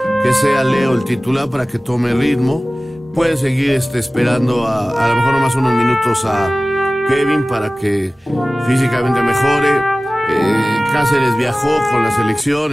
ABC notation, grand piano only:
X:1
M:4/4
L:1/16
Q:"Swing" 1/4=58
K:Bb
V:1 name="Grand piano"
z8 z2 B2 c2 d2- | d z12 z3 | z12 (3c2 B2 _A2 |]
V:2 name="Grand piano"
z2 [_G,B,C_A]6 [B,_G]8 | [D,B,Cc]16 | [D,B,CA]8 [D,_A,Cg]8 |]